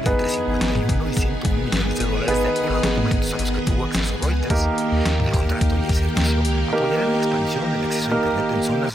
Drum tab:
HH |x-x-x-x-x-x-x-x-|x-x-x-x-x-x-x-x-|x-x-x-x-x-x-x-x-|----------------|
SD |----o-------o---|----o-------o---|----o-------o---|----------------|
T2 |-----o----------|-----o----------|-----o----------|----------------|
BD |o-----o-o-o-----|------o---o-----|o-----o-o-o-----|----------------|